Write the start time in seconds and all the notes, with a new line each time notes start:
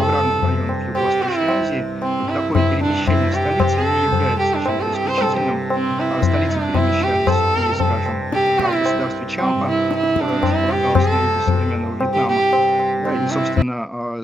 Already playing: C2 G2 C3 G#4
0.03 A4
0.38 C3
0.42 tabla tin, tabla ge
0.69 tabla na
0.95 G4, tabla na
1.01 C3
1.22 E4
1.49 tabla na
1.60 C2
2.02 C4, tabla na
2.23 G2
2.29 E4
2.54 E4, tabla na, tabla ge
2.81 C3 D4, tabla te
3.07 E4, tabla na, tabla ge
3.33 G4, tabla te
3.44 C3
3.60 G4, tabla na, tabla ge
3.85 A4
4.07 C2
4.12 tabla tin, tabla ge
4.39 G4
4.54 D4
4.66 G2 E4, tabla na
4.81 A4
4.94 G4
5.07 C5
5.18 A4, tabla na
5.28 C3 A4
5.34 G4
5.70 C4, tabla na
5.90 C3
5.99 E4
6.22 E4, tabla na, tabla ge
6.49 C2 D4, tabla te
6.74 E4, tabla na, tabla ge
7.01 G4, tabla te
7.11 G2
7.27 A4, tabla na, tabla ge
7.71 C3
7.80 tabla tin, tabla ge
8.06 tabla na
8.32 C3 G4, tabla te
8.46 tabla te
8.59 E4, tabla ke
8.73 tabla te
8.86 tabla na
8.93 C2
9.39 C4, tabla na
9.55 G2
9.68 E4
9.91 tabla te
9.95 E4
10.03 tabla te
10.15 C3, tabla ke
10.20 D4
10.29 tabla te
10.43 E4, tabla na, tabla ge
10.69 G4, tabla te
10.76 C3
10.95 A4, tabla na, tabla ge
11.36 C2
11.47 tabla tin, tabla ge
11.97 G2, tabla na
12.13 G4
12.28 G4
12.53 C3, tabla na
12.79 tabla na
13.05 C4, tabla na
13.18 C3
13.31 E4
13.56 E4, tabla tin, tabla ge